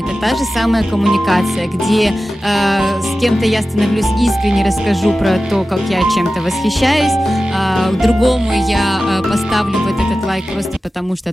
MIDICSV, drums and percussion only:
0, 0, Header, 1, 2, 480
1, 0, Start_track
1, 0, Key_signature, -1, "major"
1, 0, Tempo, 495868
1, 1263, Time_signature, 4, 2, 24, 8
1, 10421, End_track
2, 0, Start_track
2, 0, Title_t, "Drums"
2, 63, Note_on_c, 9, 73, 73
2, 67, Note_on_c, 9, 60, 36
2, 160, Note_off_c, 9, 73, 0
2, 164, Note_off_c, 9, 60, 0
2, 303, Note_on_c, 9, 74, 72
2, 307, Note_on_c, 9, 60, 70
2, 400, Note_off_c, 9, 74, 0
2, 404, Note_off_c, 9, 60, 0
2, 786, Note_on_c, 9, 73, 75
2, 788, Note_on_c, 9, 60, 37
2, 788, Note_on_c, 9, 61, 87
2, 883, Note_off_c, 9, 73, 0
2, 885, Note_off_c, 9, 60, 0
2, 885, Note_off_c, 9, 61, 0
2, 1022, Note_on_c, 9, 60, 32
2, 1025, Note_on_c, 9, 73, 71
2, 1119, Note_off_c, 9, 60, 0
2, 1122, Note_off_c, 9, 73, 0
2, 1260, Note_on_c, 9, 60, 73
2, 1263, Note_on_c, 9, 74, 69
2, 1357, Note_off_c, 9, 60, 0
2, 1360, Note_off_c, 9, 74, 0
2, 1502, Note_on_c, 9, 60, 33
2, 1599, Note_off_c, 9, 60, 0
2, 1739, Note_on_c, 9, 60, 65
2, 1741, Note_on_c, 9, 73, 72
2, 1836, Note_off_c, 9, 60, 0
2, 1838, Note_off_c, 9, 73, 0
2, 1982, Note_on_c, 9, 60, 37
2, 1985, Note_on_c, 9, 73, 70
2, 2079, Note_off_c, 9, 60, 0
2, 2082, Note_off_c, 9, 73, 0
2, 2220, Note_on_c, 9, 60, 66
2, 2226, Note_on_c, 9, 74, 77
2, 2317, Note_off_c, 9, 60, 0
2, 2323, Note_off_c, 9, 74, 0
2, 2700, Note_on_c, 9, 60, 38
2, 2700, Note_on_c, 9, 61, 85
2, 2705, Note_on_c, 9, 73, 74
2, 2797, Note_off_c, 9, 60, 0
2, 2797, Note_off_c, 9, 61, 0
2, 2802, Note_off_c, 9, 73, 0
2, 2939, Note_on_c, 9, 60, 32
2, 2946, Note_on_c, 9, 73, 71
2, 3036, Note_off_c, 9, 60, 0
2, 3043, Note_off_c, 9, 73, 0
2, 3181, Note_on_c, 9, 60, 73
2, 3187, Note_on_c, 9, 74, 69
2, 3277, Note_off_c, 9, 60, 0
2, 3284, Note_off_c, 9, 74, 0
2, 3420, Note_on_c, 9, 60, 34
2, 3517, Note_off_c, 9, 60, 0
2, 3657, Note_on_c, 9, 60, 67
2, 3663, Note_on_c, 9, 73, 71
2, 3754, Note_off_c, 9, 60, 0
2, 3760, Note_off_c, 9, 73, 0
2, 3899, Note_on_c, 9, 60, 36
2, 3902, Note_on_c, 9, 73, 73
2, 3996, Note_off_c, 9, 60, 0
2, 3998, Note_off_c, 9, 73, 0
2, 4139, Note_on_c, 9, 60, 68
2, 4142, Note_on_c, 9, 74, 74
2, 4236, Note_off_c, 9, 60, 0
2, 4239, Note_off_c, 9, 74, 0
2, 4620, Note_on_c, 9, 60, 36
2, 4620, Note_on_c, 9, 61, 93
2, 4624, Note_on_c, 9, 73, 72
2, 4717, Note_off_c, 9, 60, 0
2, 4717, Note_off_c, 9, 61, 0
2, 4721, Note_off_c, 9, 73, 0
2, 4859, Note_on_c, 9, 60, 33
2, 4861, Note_on_c, 9, 73, 67
2, 4956, Note_off_c, 9, 60, 0
2, 4958, Note_off_c, 9, 73, 0
2, 5096, Note_on_c, 9, 60, 78
2, 5100, Note_on_c, 9, 74, 72
2, 5193, Note_off_c, 9, 60, 0
2, 5197, Note_off_c, 9, 74, 0
2, 5341, Note_on_c, 9, 60, 36
2, 5437, Note_off_c, 9, 60, 0
2, 5581, Note_on_c, 9, 60, 62
2, 5584, Note_on_c, 9, 73, 71
2, 5677, Note_off_c, 9, 60, 0
2, 5681, Note_off_c, 9, 73, 0
2, 5821, Note_on_c, 9, 60, 33
2, 5822, Note_on_c, 9, 73, 72
2, 5918, Note_off_c, 9, 60, 0
2, 5919, Note_off_c, 9, 73, 0
2, 6058, Note_on_c, 9, 74, 70
2, 6059, Note_on_c, 9, 60, 70
2, 6155, Note_off_c, 9, 74, 0
2, 6156, Note_off_c, 9, 60, 0
2, 6541, Note_on_c, 9, 73, 69
2, 6545, Note_on_c, 9, 60, 39
2, 6545, Note_on_c, 9, 61, 90
2, 6638, Note_off_c, 9, 73, 0
2, 6642, Note_off_c, 9, 60, 0
2, 6642, Note_off_c, 9, 61, 0
2, 6781, Note_on_c, 9, 73, 69
2, 6785, Note_on_c, 9, 60, 32
2, 6878, Note_off_c, 9, 73, 0
2, 6882, Note_off_c, 9, 60, 0
2, 7020, Note_on_c, 9, 74, 71
2, 7026, Note_on_c, 9, 60, 69
2, 7117, Note_off_c, 9, 74, 0
2, 7123, Note_off_c, 9, 60, 0
2, 7266, Note_on_c, 9, 60, 35
2, 7363, Note_off_c, 9, 60, 0
2, 7502, Note_on_c, 9, 73, 69
2, 7507, Note_on_c, 9, 60, 64
2, 7599, Note_off_c, 9, 73, 0
2, 7604, Note_off_c, 9, 60, 0
2, 7740, Note_on_c, 9, 73, 72
2, 7746, Note_on_c, 9, 60, 35
2, 7837, Note_off_c, 9, 73, 0
2, 7842, Note_off_c, 9, 60, 0
2, 7982, Note_on_c, 9, 74, 70
2, 7987, Note_on_c, 9, 60, 74
2, 8079, Note_off_c, 9, 74, 0
2, 8084, Note_off_c, 9, 60, 0
2, 8464, Note_on_c, 9, 60, 38
2, 8464, Note_on_c, 9, 61, 91
2, 8465, Note_on_c, 9, 73, 73
2, 8561, Note_off_c, 9, 60, 0
2, 8561, Note_off_c, 9, 61, 0
2, 8562, Note_off_c, 9, 73, 0
2, 8704, Note_on_c, 9, 73, 67
2, 8709, Note_on_c, 9, 60, 32
2, 8800, Note_off_c, 9, 73, 0
2, 8806, Note_off_c, 9, 60, 0
2, 8944, Note_on_c, 9, 74, 72
2, 8946, Note_on_c, 9, 60, 75
2, 9040, Note_off_c, 9, 74, 0
2, 9043, Note_off_c, 9, 60, 0
2, 9191, Note_on_c, 9, 60, 37
2, 9288, Note_off_c, 9, 60, 0
2, 9422, Note_on_c, 9, 73, 73
2, 9429, Note_on_c, 9, 60, 66
2, 9518, Note_off_c, 9, 73, 0
2, 9526, Note_off_c, 9, 60, 0
2, 9660, Note_on_c, 9, 73, 74
2, 9666, Note_on_c, 9, 60, 37
2, 9757, Note_off_c, 9, 73, 0
2, 9763, Note_off_c, 9, 60, 0
2, 9899, Note_on_c, 9, 74, 72
2, 9905, Note_on_c, 9, 60, 69
2, 9996, Note_off_c, 9, 74, 0
2, 10002, Note_off_c, 9, 60, 0
2, 10145, Note_on_c, 9, 60, 88
2, 10242, Note_off_c, 9, 60, 0
2, 10308, Note_on_c, 9, 60, 95
2, 10381, Note_on_c, 9, 73, 75
2, 10404, Note_off_c, 9, 60, 0
2, 10421, Note_off_c, 9, 73, 0
2, 10421, End_track
0, 0, End_of_file